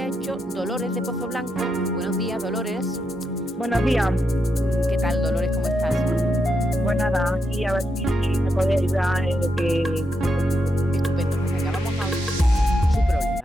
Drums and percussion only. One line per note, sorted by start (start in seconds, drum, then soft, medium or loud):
0.12 shaker medium
0.24 shaker loud
0.39 shaker medium
0.50 shaker medium
0.66 shaker medium
0.78 shaker medium
0.93 shaker medium
1.04 shaker medium
1.20 shaker soft
1.31 shaker medium
1.47 shaker medium
1.59 shaker medium
1.74 shaker medium
1.86 shaker medium
2.01 shaker soft
2.13 shaker medium
2.28 shaker medium
2.40 shaker loud
2.56 shaker medium
2.67 shaker medium
2.82 shaker medium
2.94 shaker medium
3.09 shaker medium
3.21 shaker medium
3.37 shaker soft
3.48 shaker medium
3.63 shaker medium
3.75 shaker medium
3.91 shaker medium
4.02 shaker medium
4.18 shaker soft
4.29 shaker medium
4.45 shaker medium
4.56 shaker loud
4.72 shaker medium
4.83 shaker medium
4.99 shaker medium
5.10 shaker medium
5.26 shaker soft
5.37 shaker medium
5.53 shaker soft
5.64 shaker medium
5.79 shaker medium
5.91 shaker medium
6.07 shaker medium
6.18 shaker medium
6.34 shaker soft
6.45 shaker medium
6.61 shaker medium
6.72 shaker loud
6.88 shaker medium
6.99 shaker medium
7.15 shaker medium
7.26 shaker medium
7.42 shaker medium
7.53 shaker medium
7.69 shaker soft
7.80 shaker medium
7.96 shaker medium
8.07 shaker medium
8.23 shaker medium
8.34 shaker medium
8.50 shaker soft
8.61 shaker medium
8.77 shaker medium
8.88 shaker loud
9.04 shaker medium
9.15 shaker medium
9.31 shaker medium
9.42 shaker medium
9.58 cross-stick loud
9.58 shaker medium
9.69 shaker medium
9.85 cross-stick medium
9.85 shaker soft
9.96 shaker medium
10.12 shaker medium
10.23 shaker medium
10.39 shaker medium
10.50 shaker medium
10.66 shaker soft
10.77 shaker medium
10.93 shaker medium
11.05 cross-stick medium
11.05 shaker loud
11.20 shaker medium
11.31 shaker medium
11.47 shaker medium
11.59 shaker medium
11.74 cross-stick medium
11.74 shaker medium
11.86 shaker medium
12.01 cross-stick medium
12.01 shaker soft
12.12 cross-stick medium
12.12 shaker medium
12.28 cross-stick medium
12.28 shaker medium
12.40 kick loud
12.40 crash loud
12.40 shaker medium
12.55 shaker medium
12.67 shaker medium
12.82 shaker medium
12.94 kick loud
12.94 shaker medium
13.09 shaker medium
13.21 shaker loud
13.37 shaker medium